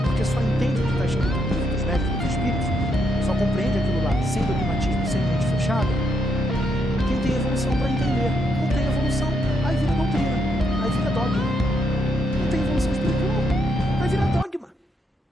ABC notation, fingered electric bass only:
X:1
M:4/4
L:1/8
Q:"Swing" 1/4=83
K:Cm
V:1 name="Fingered electric bass" clef=bass
C,,,2 E,,,2 C,,,2 E,,,2 | C,,,2 G,,,2 E,,,2 B,,,2 | C,,,2 E,,,2 C,,,2 E,,,2 | C,,,2 G,,,2 E,,,2 B,,,2 |
C,,,2 E,,,2 C,,,2 E,,,2 |]